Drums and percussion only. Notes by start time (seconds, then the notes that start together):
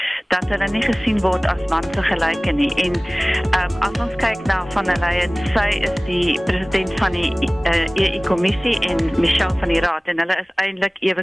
0.42 kick, closed hi-hat, djembe tone, shaker
0.57 shaker
0.67 closed hi-hat, djembe slap, shaker
0.82 closed hi-hat, djembe tone, shaker
0.93 finger snap, kick, closed hi-hat, shaker
1.06 djembe bass, shaker
1.19 shaker
1.32 closed hi-hat, shaker
1.43 kick, closed hi-hat, djembe tone, shaker
1.58 shaker
1.68 closed hi-hat, shaker
1.83 closed hi-hat, djembe slap, djembe tone, shaker
1.93 finger snap, kick, closed hi-hat, shaker
2.09 shaker
2.19 djembe tone, shaker
2.34 closed hi-hat, shaker
2.44 kick, closed hi-hat, djembe tone, shaker
2.59 shaker
2.69 closed hi-hat, djembe slap, shaker
2.84 closed hi-hat, djembe tone, shaker
2.94 finger snap, kick, closed hi-hat, shaker
3.09 djembe bass, shaker
3.21 shaker
3.34 closed hi-hat, shaker
3.45 kick, closed hi-hat, shaker
3.60 shaker
3.69 closed hi-hat, djembe bass, shaker
3.84 closed hi-hat, djembe tone, shaker
3.95 finger snap, kick, closed hi-hat, djembe tone, shaker
4.10 shaker
4.20 djembe slap, djembe tone, shaker
4.35 closed hi-hat, shaker
4.45 kick, closed hi-hat, djembe tone, shaker
4.61 shaker
4.71 closed hi-hat, djembe slap, shaker
4.85 closed hi-hat, djembe tone, shaker
4.96 finger snap, kick, closed hi-hat, shaker
5.11 djembe bass, shaker
5.21 shaker
5.36 closed hi-hat, shaker
5.46 kick, closed hi-hat, djembe tone, shaker
5.62 shaker
5.72 closed hi-hat, shaker
5.86 closed hi-hat, djembe slap, djembe tone, shaker
5.97 finger snap, kick, closed hi-hat, shaker
6.12 shaker
6.22 djembe tone, shaker
6.36 closed hi-hat, shaker
6.47 kick, closed hi-hat, djembe tone, shaker
6.62 shaker
6.72 closed hi-hat, djembe slap, shaker
6.87 closed hi-hat, djembe tone, shaker
6.97 finger snap, kick, closed hi-hat, shaker
7.12 djembe bass, shaker
7.23 shaker
7.37 closed hi-hat, shaker
7.48 kick, closed hi-hat, shaker
7.63 shaker
7.73 closed hi-hat, djembe bass, shaker
7.88 closed hi-hat, djembe tone, shaker
7.98 finger snap, kick, closed hi-hat, djembe tone, shaker
8.13 shaker
8.24 djembe slap, djembe tone, shaker
8.38 closed hi-hat, shaker
8.48 kick, closed hi-hat, djembe tone, shaker
8.64 shaker
8.74 closed hi-hat, djembe slap, shaker
8.89 closed hi-hat, djembe tone, shaker
8.99 finger snap, kick, closed hi-hat, shaker
9.14 djembe bass, shaker
9.25 shaker
9.39 closed hi-hat, shaker
9.50 kick, closed hi-hat, djembe tone, shaker
9.65 shaker
9.75 closed hi-hat, shaker